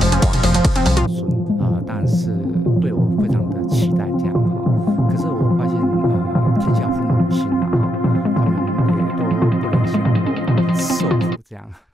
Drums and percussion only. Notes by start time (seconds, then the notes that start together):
0.01 open hi-hat
0.12 closed hi-hat
0.22 kick, closed hi-hat, ride
0.33 closed hi-hat, mid tom
0.43 open hi-hat
0.54 closed hi-hat
0.65 kick, closed hi-hat, ride
0.76 closed hi-hat
0.86 open hi-hat
0.97 closed hi-hat, mid tom
1.28 closed hi-hat, mid tom
1.49 closed hi-hat
1.60 closed hi-hat, mid tom
1.70 closed hi-hat
1.81 closed hi-hat
1.91 closed hi-hat
2.02 closed hi-hat, mid tom
2.13 closed hi-hat
2.24 closed hi-hat
2.34 closed hi-hat
2.45 closed hi-hat
2.55 closed hi-hat
2.66 closed hi-hat, mid tom
2.76 closed hi-hat
2.87 closed hi-hat
2.97 closed hi-hat, mid tom
3.08 closed hi-hat
3.18 closed hi-hat
3.29 closed hi-hat, mid tom
3.39 closed hi-hat
3.50 closed hi-hat
3.60 closed hi-hat
3.71 closed hi-hat, mid tom
3.82 closed hi-hat
3.93 closed hi-hat
4.03 closed hi-hat
4.14 closed hi-hat
4.24 closed hi-hat
4.35 closed hi-hat, mid tom
4.45 closed hi-hat
4.56 closed hi-hat
4.66 closed hi-hat, mid tom
4.77 closed hi-hat
4.87 closed hi-hat
4.98 closed hi-hat, mid tom
5.08 closed hi-hat
5.19 closed hi-hat
5.30 closed hi-hat
5.41 closed hi-hat, mid tom
5.51 closed hi-hat
5.62 closed hi-hat
5.72 closed hi-hat
5.83 closed hi-hat
5.93 closed hi-hat
6.04 closed hi-hat, mid tom
6.14 closed hi-hat
6.25 closed hi-hat
6.35 closed hi-hat, mid tom
6.46 closed hi-hat, mid tom
6.56 closed hi-hat
6.67 closed hi-hat, mid tom
6.77 closed hi-hat
6.88 closed hi-hat
6.99 closed hi-hat
7.10 closed hi-hat, mid tom
7.20 closed hi-hat
7.31 closed hi-hat
7.41 closed hi-hat
7.52 closed hi-hat
7.62 closed hi-hat
7.73 closed hi-hat, mid tom
7.83 closed hi-hat
7.94 closed hi-hat
8.04 closed hi-hat, mid tom
8.15 closed hi-hat
8.25 closed hi-hat
8.36 closed hi-hat, mid tom
8.46 closed hi-hat
8.57 closed hi-hat
8.67 closed hi-hat
8.78 closed hi-hat, mid tom
8.88 closed hi-hat
9.00 closed hi-hat
9.10 closed hi-hat
9.21 closed hi-hat
9.31 closed hi-hat
9.42 closed hi-hat, mid tom
9.52 closed hi-hat
9.63 closed hi-hat
9.73 closed hi-hat, mid tom
9.84 closed hi-hat
9.94 closed hi-hat
10.05 closed hi-hat, mid tom
10.15 closed hi-hat
10.26 closed hi-hat
10.36 closed hi-hat
10.47 closed hi-hat, mid tom
10.58 closed hi-hat
10.69 closed hi-hat
10.79 closed hi-hat
10.90 closed hi-hat
11.00 closed hi-hat
11.11 closed hi-hat, mid tom
11.21 closed hi-hat
11.32 closed hi-hat